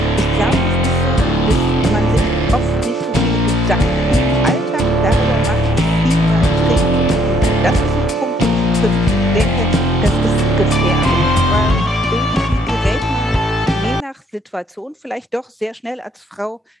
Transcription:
Already playing: fingered electric bass D1, distorted electric guitar D2 A2 D3, harmonium F3 D4 A4 D5
0.18 ride, maracas
0.35 maracas
0.52 fingered electric bass F1, distorted electric guitar F2 C3 F3, harmonium C4 C5 F5, snare, ride, maracas
0.84 ride, maracas
1.02 maracas
1.18 fingered electric bass D1, distorted electric guitar D2 A2 D3, harmonium D4 A4 D5, kick, ride, maracas
1.50 fingered electric bass F1, distorted electric guitar F2 C3 F3, kick, ride, maracas
1.67 maracas
1.83 fingered electric bass D1, distorted electric guitar D2 A2, snare, ride, maracas
2.16 fingered electric bass D1, distorted electric guitar D2 A2 D3, kick, ride, maracas
2.49 fingered electric bass D1, distorted electric guitar D2 A2, kick, ride, maracas
2.82 ride, maracas
3.00 snare
3.14 fingered electric bass A#1, distorted electric guitar A#2 F3 A#3, harmonium A#3 A#4 F5, snare, ride, maracas
3.48 ride, maracas
3.64 maracas
3.79 fingered electric bass D1, distorted electric guitar D2 A2 D3, harmonium D4 A4 D5, kick, ride, maracas
4.13 fingered electric bass C2, distorted electric guitar C3 G3 C4, kick, ride, maracas
4.29 snare, maracas
4.46 snare, ride, maracas
4.78 fingered electric bass D1, distorted electric guitar D2 A2, ride, maracas
5.11 fingered electric bass D1, distorted electric guitar D2 A2 D3, kick, ride, maracas
5.44 fingered electric bass D1, distorted electric guitar D2 A2, ride, maracas
5.62 snare
5.77 fingered electric bass A1, distorted electric guitar A2 E3 A3, harmonium E3 A3 E5, snare, ride, maracas
6.11 ride, maracas
6.27 maracas
6.41 fingered electric bass D1, distorted electric guitar D2 A2 D3, harmonium F3 D4 D5, kick, ride, maracas
6.76 fingered electric bass F1, distorted electric guitar F2 C3 F3, kick, snare, ride, maracas
6.93 maracas
7.09 fingered electric bass D1, distorted electric guitar D2 A2, snare, ride, maracas
7.41 fingered electric bass D1, distorted electric guitar D2 A2 D3, kick, ride, maracas
7.75 fingered electric bass D1, distorted electric guitar D2 A2, kick, ride, maracas
8.09 ride, maracas
8.40 fingered electric bass A#1, distorted electric guitar A#2 F3 A#3, harmonium A#3 A#4 F5, snare, ride, maracas
8.74 ride, maracas
8.92 maracas
9.07 fingered electric bass G1, distorted electric guitar G2 D3 G3, harmonium D4 A4 D5, kick, ride, maracas
9.39 fingered electric bass F1, distorted electric guitar F2 C3 F3, harmonium C4 C5 F5, kick, ride, maracas
9.57 maracas
9.73 snare, ride, maracas
10.04 fingered electric bass D1, distorted electric guitar D2 A2 D3, harmonium F3 D4 A4 D5, kick, ride, maracas
10.22 maracas
10.38 ride, maracas
10.71 lead electric guitar D5, ride, maracas
10.87 maracas
11.03 fingered electric bass F1, distorted electric guitar F2 C3 F3, harmonium F3 C4 C5 F5, lead electric guitar C5, snare, maracas
11.20 lead electric guitar C5, high tom
11.36 mid tom, maracas
11.53 floor tom, maracas
11.70 fingered electric bass A1, lead electric guitar C#5, kick, ride
11.87 lead electric guitar D5
12.04 fingered electric bass A1, ride
12.36 fingered electric bass A1, lead electric guitar C#5, snare, ride
12.52 kick
12.69 fingered electric bass A1, lead electric guitar A4, ride
12.85 kick, snare
13.02 fingered electric bass A1, ride
13.34 lead electric guitar A4, kick, ride
13.67 fingered electric bass A1, lead electric guitar G4, snare, ride
13.85 lead electric guitar G4

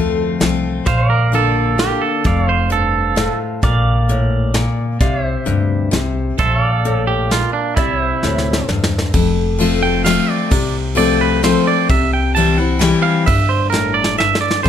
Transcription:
Already playing: upright bass D2, steel-string acoustic guitar F2 F3 A3 C4 F4, pedal steel guitar C5 F5
0.40 upright bass C2, steel-string acoustic guitar F3 A3 C4 F4, snare, closed hi-hat
0.86 upright bass A#1, steel-string acoustic guitar A#2, pedal steel guitar C5 F5, clean electric guitar C5, kick, closed hi-hat
1.10 clean electric guitar A#4, pedal steel guitar D5
1.32 steel-string acoustic guitar D3 A#3 D4 F4, clean electric guitar A4, closed hi-hat
1.78 steel-string acoustic guitar D3 A#3 D4 F4, clean electric guitar G4, snare, closed hi-hat
2.01 clean electric guitar A4
2.24 upright bass F1, steel-string acoustic guitar F2, pedal steel guitar D5 F5, kick, closed hi-hat
2.49 clean electric guitar C5, pedal steel guitar C5
2.70 steel-string acoustic guitar G2, clean electric guitar A4, closed hi-hat
3.16 steel-string acoustic guitar A2, snare, closed hi-hat
3.63 upright bass A#1, steel-string acoustic guitar A#2, pedal steel guitar D5 F5, kick, closed hi-hat
4.09 steel-string acoustic guitar A2, closed hi-hat
4.54 steel-string acoustic guitar A#2, snare, closed hi-hat
5.01 upright bass C2, steel-string acoustic guitar C3, pedal steel guitar D5 F5, kick, closed hi-hat
5.21 pedal steel guitar E5
5.26 pedal steel guitar C5
5.46 upright bass D2, steel-string acoustic guitar G2, closed hi-hat
5.91 upright bass C2, steel-string acoustic guitar C3, snare, closed hi-hat
6.38 upright bass A#1, steel-string acoustic guitar A#2, clean electric guitar A4, pedal steel guitar C5 E5, kick, closed hi-hat
6.60 pedal steel guitar F5
6.64 pedal steel guitar D5
6.85 steel-string acoustic guitar A2, closed hi-hat
7.07 clean electric guitar G4
7.31 steel-string acoustic guitar A#2, clean electric guitar F4, snare, closed hi-hat
7.53 clean electric guitar D4
7.76 upright bass C2, steel-string acoustic guitar C3, clean electric guitar E4, pedal steel guitar D5 E5, kick, closed hi-hat
8.03 pedal steel guitar C5
8.23 upright bass D2, steel-string acoustic guitar A2, snare
8.38 snare
8.53 snare
8.69 upright bass E2, steel-string acoustic guitar G2, snare
8.84 snare
8.98 snare
9.14 upright bass F1, steel-string acoustic guitar F2, kick, ride
9.59 steel-string acoustic guitar F3 A3 C4 F4, ride
9.83 clean electric guitar G5
10.05 steel-string acoustic guitar F3 A3 C4 F4, clean electric guitar F5, snare, ride
10.30 clean electric guitar D5
10.51 upright bass C2, steel-string acoustic guitar C3, kick, ride
10.95 steel-string acoustic guitar F3 A3 C4 F4, clean electric guitar D5, ride
11.21 clean electric guitar B4
11.43 steel-string acoustic guitar F3 A3 C4 F4, clean electric guitar C5, snare, ride
11.67 clean electric guitar D5
11.90 upright bass C2, steel-string acoustic guitar C3, clean electric guitar E5, kick, ride
12.13 clean electric guitar G5
12.35 steel-string acoustic guitar E3 G3 C4 E4, clean electric guitar A5, ride
12.58 steel-string acoustic guitar C4 E4, clean electric guitar F#5
12.79 steel-string acoustic guitar E3 G3 C4 E4, clean electric guitar G5, snare, ride
13.02 clean electric guitar F5
13.26 upright bass G1, steel-string acoustic guitar G2, clean electric guitar E5, kick, ride
13.49 clean electric guitar C5
13.70 steel-string acoustic guitar A2, clean electric guitar A#4, snare
13.94 clean electric guitar D5
14.04 snare
14.18 steel-string acoustic guitar G2, clean electric guitar E5, snare
14.35 snare
14.41 clean electric guitar D5
14.51 snare
14.63 steel-string acoustic guitar F2, clean electric guitar C5

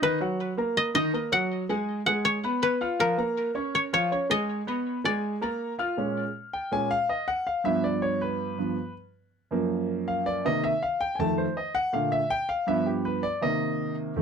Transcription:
0.02 grand piano D#3 D#4 D#5, koto B4
0.21 grand piano F#3 F#4 F#5
0.58 grand piano A#3 A#4 A#5
0.77 koto D#5
0.95 grand piano D#3 D#4 D#5, koto D#5
1.13 grand piano A#3 A#4 A#5
1.32 grand piano F#3 F#4 F#5, koto F#5
1.69 grand piano G#3 G#4 G#5
2.06 grand piano G#3 G#4 G#5, koto F#5
2.25 koto C#5
2.44 grand piano B3 B4 B5
2.63 koto B4
2.81 grand piano F4 F5 F6
2.99 grand piano F3 F4 F5, koto A#4
3.18 grand piano A#3 A#4 A#5
3.55 grand piano C#4 C#5 C#6
3.75 koto C#5
3.93 grand piano F3 F4 F5, koto C#5
4.12 grand piano C#4 C#5 C#6
4.30 grand piano G#3 G#4 G#5, koto D#5
4.67 grand piano B3 B4 B5
5.04 grand piano G#3 G#4 G#5, koto D5
5.41 grand piano A#3 A#4 A#5
5.78 grand piano F4 F5 F6
5.97 grand piano A#2 G#3 C#4
6.53 grand piano G5
6.72 grand piano A#2 G#3 C#4 G#5
6.91 grand piano F5
7.09 grand piano D#5
7.28 grand piano F#5
7.47 grand piano F5
7.64 grand piano G2 F3 B3 E5
7.84 grand piano D5
8.02 grand piano C#5
8.21 grand piano B4
8.58 grand piano G2 F3 B3
9.51 grand piano F#2 F3 A#3
10.08 grand piano F5
10.26 grand piano D5
10.45 grand piano C3 D#3 A#3 D#5
10.64 grand piano E5
10.83 grand piano F5
11.01 grand piano G5
11.15 grand piano F2 D#3 G#5
11.20 grand piano A3 A5
11.38 grand piano C5
11.57 grand piano D#5
11.75 grand piano F#5
11.93 grand piano A#2 D3 A3 F5
12.12 grand piano E5
12.30 grand piano G5
12.49 grand piano F5
12.67 grand piano G2 F3 B3 E5
12.86 grand piano G4
13.05 grand piano B4
13.23 grand piano D5
13.41 grand piano C3 D#3 A#3 D#5
14.16 grand piano F2 D#3 A3

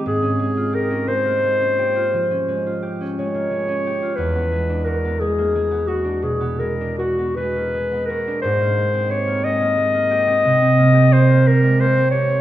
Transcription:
Already playing: harp G#3 C4 G4
0.06 harp G#2, clarinet G#4
0.22 harp C#4
0.39 harp G#3
0.57 harp F4
0.73 harp G4, clarinet A#4
0.91 harp C#4
1.08 harp G#3, clarinet C5
1.25 harp A#3
1.43 harp G#3
1.60 harp C#4
1.79 harp G4
1.96 harp F4
2.14 harp F3
2.31 harp C#4
2.48 harp G#3
2.66 harp F4
2.83 harp G4
3.01 harp C#4
3.18 harp G#3, clarinet C#5
3.34 harp A#3
3.51 harp G#3
3.68 harp C#4
3.87 harp G4
4.02 harp F4
4.16 harp E2, clarinet B4
4.35 harp B3
4.52 harp G#3
4.69 harp D4
4.85 harp F#4, clarinet A#4
5.05 harp B3
5.20 harp G#3, clarinet G#4
5.38 harp A#3
5.55 harp G#3
5.71 harp B3
5.87 clarinet F#4, harp F#4
6.04 harp D4
6.22 harp B2, clarinet G#4
6.41 harp B3
6.59 harp G#3, clarinet A#4
6.81 harp D4
6.98 clarinet F#4, harp F#4
7.18 harp B3
7.35 harp G#3, clarinet B4
7.56 harp A#3
7.74 harp G#3
7.92 harp B3
8.06 harp F#4, clarinet A#4
8.27 harp D4
8.42 harp G#2, clarinet C5
8.61 harp A#3
8.77 harp G#3
8.94 harp C4
9.10 harp G4, clarinet C#5
9.27 harp A#3
9.44 harp G#3, clarinet D#5
9.60 harp A#3
9.77 harp G#3
9.94 harp A#3
10.11 harp G4
10.27 harp C4
10.45 harp C3
10.61 harp C4
10.78 harp A#3
10.94 harp G4
11.12 harp C4, clarinet C5
11.30 harp A#3
11.47 harp G3, clarinet A#4
11.63 harp G#3
11.80 harp A#3, clarinet C5
11.96 harp C4
12.10 harp G4, clarinet C#5
12.29 harp C4

